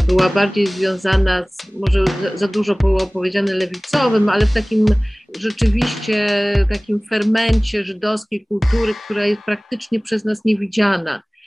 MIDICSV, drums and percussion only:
0, 0, Header, 1, 2, 480
1, 0, Start_track
1, 0, Tempo, 937500
1, 577, Time_signature, 4, 2, 24, 8
1, 5592, End_track
2, 0, Start_track
2, 0, Title_t, "Drums"
2, 48, Note_on_c, 9, 42, 74
2, 96, Note_off_c, 9, 42, 0
2, 96, Note_on_c, 9, 42, 71
2, 98, Note_on_c, 9, 38, 125
2, 147, Note_off_c, 9, 42, 0
2, 149, Note_off_c, 9, 38, 0
2, 337, Note_on_c, 9, 46, 68
2, 388, Note_off_c, 9, 46, 0
2, 577, Note_on_c, 9, 36, 110
2, 577, Note_on_c, 9, 42, 77
2, 628, Note_off_c, 9, 36, 0
2, 629, Note_off_c, 9, 42, 0
2, 816, Note_on_c, 9, 42, 60
2, 867, Note_off_c, 9, 42, 0
2, 956, Note_on_c, 9, 36, 94
2, 1007, Note_off_c, 9, 36, 0
2, 1058, Note_on_c, 9, 38, 107
2, 1058, Note_on_c, 9, 42, 70
2, 1109, Note_off_c, 9, 38, 0
2, 1109, Note_off_c, 9, 42, 0
2, 1299, Note_on_c, 9, 42, 68
2, 1350, Note_off_c, 9, 42, 0
2, 1435, Note_on_c, 9, 36, 97
2, 1486, Note_off_c, 9, 36, 0
2, 1533, Note_on_c, 9, 42, 72
2, 1584, Note_off_c, 9, 42, 0
2, 1777, Note_on_c, 9, 42, 44
2, 1828, Note_off_c, 9, 42, 0
2, 1845, Note_on_c, 9, 42, 51
2, 1897, Note_off_c, 9, 42, 0
2, 1915, Note_on_c, 9, 42, 61
2, 1965, Note_off_c, 9, 42, 0
2, 1965, Note_on_c, 9, 42, 70
2, 2013, Note_off_c, 9, 42, 0
2, 2013, Note_on_c, 9, 42, 70
2, 2016, Note_on_c, 9, 38, 124
2, 2064, Note_off_c, 9, 42, 0
2, 2067, Note_off_c, 9, 38, 0
2, 2255, Note_on_c, 9, 46, 68
2, 2256, Note_on_c, 9, 36, 92
2, 2306, Note_off_c, 9, 46, 0
2, 2307, Note_off_c, 9, 36, 0
2, 2495, Note_on_c, 9, 42, 78
2, 2496, Note_on_c, 9, 36, 104
2, 2546, Note_off_c, 9, 42, 0
2, 2547, Note_off_c, 9, 36, 0
2, 2736, Note_on_c, 9, 42, 51
2, 2787, Note_off_c, 9, 42, 0
2, 2817, Note_on_c, 9, 42, 52
2, 2868, Note_off_c, 9, 42, 0
2, 2875, Note_on_c, 9, 36, 97
2, 2897, Note_on_c, 9, 42, 54
2, 2926, Note_off_c, 9, 36, 0
2, 2948, Note_off_c, 9, 42, 0
2, 2977, Note_on_c, 9, 42, 53
2, 2978, Note_on_c, 9, 38, 109
2, 3029, Note_off_c, 9, 42, 0
2, 3030, Note_off_c, 9, 38, 0
2, 3056, Note_on_c, 9, 42, 54
2, 3107, Note_off_c, 9, 42, 0
2, 3137, Note_on_c, 9, 42, 52
2, 3188, Note_off_c, 9, 42, 0
2, 3217, Note_on_c, 9, 42, 69
2, 3268, Note_off_c, 9, 42, 0
2, 3354, Note_on_c, 9, 36, 95
2, 3406, Note_off_c, 9, 36, 0
2, 3453, Note_on_c, 9, 42, 70
2, 3504, Note_off_c, 9, 42, 0
2, 3696, Note_on_c, 9, 42, 42
2, 3747, Note_off_c, 9, 42, 0
2, 3776, Note_on_c, 9, 42, 54
2, 3827, Note_off_c, 9, 42, 0
2, 3835, Note_on_c, 9, 36, 101
2, 3856, Note_on_c, 9, 42, 71
2, 3886, Note_off_c, 9, 36, 0
2, 3907, Note_off_c, 9, 42, 0
2, 4415, Note_on_c, 9, 49, 85
2, 4416, Note_on_c, 9, 36, 108
2, 4466, Note_off_c, 9, 49, 0
2, 4467, Note_off_c, 9, 36, 0
2, 5592, End_track
0, 0, End_of_file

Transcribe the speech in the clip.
Była bardziej związana z, może za dużo było powiedziane lewicowym, ale w takim rzeczywiście takim fermencie żydowskiej kultury, która jest praktycznie przez nas niewidziana